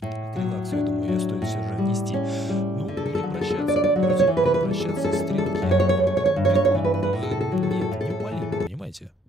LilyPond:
\new Staff \with { instrumentName = "Nylon-string guitar" } { \time 2/4 \key d \major \tempo 4 = 86 << { r2 | r2 | r32 a'32 a'32 a'32 r32 a'32 a'32 a'32 r32 d''32 d''32 d''32 r32 cis''32 cis''32 cis''32 | r32 b'32 b'32 b'32 r32 a'32 a'32 a'32 r32 a'32 a'32 a'32 r32 a'32 a'32 a'32 |
r32 cis''32 cis''32 cis''32 r32 cis''32 cis''32 cis''32 r32 cis''32 cis''32 cis''32 r32 b'32 b'32 b'32 | r32 a'32 a'32 a'32 r32 a'32 a'32 a'32 r32 a'32 a'32 a'32 r32 a'32 a'32 a'32 | } \\ { a,8 fis8 d'8 fis8 | a,8 g8 cis'8 g8 | d8 fis8 d'8 fis8 | e8 g8 cis'8 g8 |
fis,8 a8 g,8 e8 | a,8 fis8 a,8 e8 | } >> }